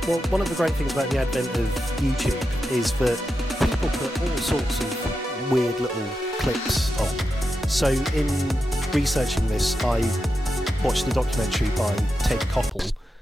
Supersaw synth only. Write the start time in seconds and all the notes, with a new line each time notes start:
0.02 D5 B5
0.13 B4
0.24 B4
0.35 D5 B5
0.46 B4
0.57 B4
0.68 D5 B5
0.79 B4
0.89 B4
1.00 B4
1.11 A5 C#6
1.22 B4
1.33 B4
1.44 B4
1.55 D5 F#5
1.66 B4
1.76 D5 F#5
1.87 B4
1.98 B4
2.09 D5 F#5
2.20 B4
2.31 B4
2.42 D5 F#5
2.52 B4
2.63 B4
2.74 B4
2.85 B4 G#5
2.96 B4
3.07 B4
3.18 B4
3.29 D5 F#5
3.40 B4
3.50 D5 F#5
3.61 B4
3.72 B4
3.83 D5 F#5
3.94 B4
4.05 B4
4.15 D5 F#5
4.27 B4
4.37 B4
4.48 B4
4.59 B4 G#5
4.70 B4
4.81 B4
4.92 B4
5.02 B4 D5
5.13 F#4
5.24 B4 D5
5.35 F#4
5.46 F#4
5.57 B4 D5
5.68 F#4
5.79 F#4
5.89 A4 C#5
6.00 F#4
6.11 F#4
6.22 F#4
6.33 F#4 A4
6.44 F#4
6.54 F#4
6.65 F#4
6.76 C#5 E5
6.87 F#4
6.98 C#5 E5
7.09 F#4
7.20 F#4
7.31 C#5 E5
7.41 F#4
7.52 F#4
7.63 C#5 E5
7.74 F#4
7.85 F#4
7.96 F#4
8.07 A4 F#5
8.18 F#4
8.29 F#4
8.39 F#4
8.50 A4 F#5
8.61 F#4
8.72 A4 F#5
8.83 F#4
8.94 F#4
9.05 A4 F#5
9.15 F#4
9.26 F#4
9.37 A4 F#5
9.48 F#4
9.59 F#4
9.70 F#4
9.81 E5 G#5
9.92 F#4
10.03 F#4
10.13 F#4
10.24 A4 F#5
10.35 F#4
10.46 A4 F#5
10.57 F#4
10.68 F#4
10.78 A4 F#5
10.89 F#4
11.00 F#4
11.11 A4 F#5
11.22 F#4
11.33 F#4
11.44 F#4
11.55 E5 G#5
11.66 F#4
11.76 F#4
11.87 F#4
11.98 F#5 A5
12.09 C#5
12.20 F#5 A5
12.31 C#5
12.42 C#5
12.52 E5 G#5
12.63 C#5